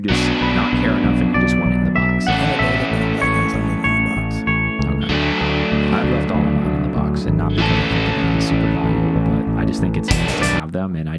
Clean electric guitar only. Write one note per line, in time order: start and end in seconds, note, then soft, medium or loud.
0.42 1.39 B4 medium
1.34 1.94 D5 medium
1.96 2.26 E5 medium
2.27 2.59 F#5 medium
2.59 3.21 E5 medium
3.22 3.83 C#5 medium
3.84 4.46 C#5 medium
4.47 4.91 C#5 medium
10.42 10.60 D5 medium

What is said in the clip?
just not care enough and you just want it in the box I'm a builder, but of Legos, I'm leaving the box. okay I've left all of mine in the box, and not because I think they're going to be super valuable, but I just think it's neat to have them, and I